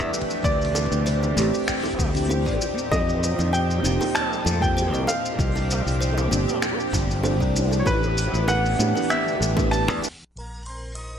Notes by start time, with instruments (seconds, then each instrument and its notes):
Already playing: analog synth pad E3 A3 B3 D4 G4, fm electric piano A3 B3 D4 E4 G4, grand piano E5
0.00 fingered electric bass E2, kalimba D5, shaker
0.13 analog synth pad C4, high bongo, shaker
0.30 shaker
0.44 fingered electric bass D2, kalimba G4, grand piano D5, kick, shaker
0.61 shaker
0.75 high bongo, shaker
0.92 fingered electric bass D2, shaker
1.06 kalimba C5, shaker
1.23 high bongo, shaker
1.33 fingered electric bass A1, fm electric piano A3 C4 D4, kalimba G4
1.38 fm electric piano E4 G4, shaker
1.54 kalimba C5, shaker
1.68 kalimba G5, finger snap, shaker
1.83 high bongo, shaker
1.99 fingered electric bass D2, kick, shaker
2.13 fm electric piano A3 C4 D4 E4 G4, shaker
2.29 kalimba C5, high bongo, shaker
2.46 fingered electric bass A1, kalimba D5, kick, shaker
2.61 analog synth pad A#2 F3 D#4, shaker
2.78 shaker
2.91 fingered electric bass F2, kalimba G4, grand piano D#5, kick, high bongo, shaker
3.09 shaker
3.23 shaker
3.39 fingered electric bass F2, high bongo, shaker
3.53 kalimba C5, grand piano G5, shaker
3.71 shaker
3.80 fingered electric bass F1, fm electric piano A#3 C4 D#4, kalimba G4
3.85 fm electric piano F4 G4, shaker
4.01 kalimba C5, high bongo, shaker
4.15 kalimba G5, grand piano A5, finger snap, shaker
4.33 shaker
4.45 fingered electric bass F2, high bongo, shaker
4.61 fm electric piano A#3 C4 D#4 F4 G4, grand piano G5, kick, shaker
4.77 kalimba C5, shaker
4.93 fingered electric bass C2, kalimba D#5, shaker
5.07 analog synth pad D4 G4, grand piano F5, high bongo, shaker
5.25 shaker
5.39 fingered electric bass C2, kalimba G4, kick, shaker
5.56 high bongo, shaker
5.71 shaker
5.86 fingered electric bass C2, shaker
6.01 kalimba C5, shaker
6.18 high bongo, shaker
6.28 fingered electric bass G1, fm electric piano A#3 C4 D4, kalimba G4
6.32 fm electric piano F4 G4, shaker
6.48 kalimba C5, shaker
6.62 kalimba G5, finger snap, high bongo, shaker
6.80 shaker
6.93 fingered electric bass G1, kick, shaker
7.11 shaker
7.23 fm electric piano A#3 C4 D4 F4 G4, kalimba C5, high bongo, shaker
7.39 fingered electric bass C2, fm electric piano A#3 C4 D4 F4 A#4, kalimba D5, kick, shaker
7.52 fm electric piano A3 D4, shaker
7.57 fm electric piano E4 G4
7.71 high bongo, shaker
7.80 grand piano C#5
7.86 fingered electric bass A1, analog synth pad E3 A3 B3 G4, kalimba G4, grand piano B4, kick, high bongo, shaker
8.03 shaker
8.18 shaker
8.34 fingered electric bass A1, shaker
8.48 kalimba B4, grand piano F#5, high bongo, shaker
8.66 shaker
8.76 fingered electric bass A2, fm electric piano A3 B3 D4, kalimba G4
8.80 fm electric piano E4 G4, shaker
8.95 kalimba B4, high bongo, shaker
9.10 grand piano E5, kalimba G5, finger snap, shaker
9.28 shaker
9.41 fingered electric bass A1, shaker
9.55 fm electric piano A3 B3 D4 E4 G4, kick, high bongo, shaker
9.71 kalimba B4, grand piano A5, shaker
9.88 fingered electric bass E2, kalimba D5, shaker
10.02 analog synth pad E3 C4, high bongo, shaker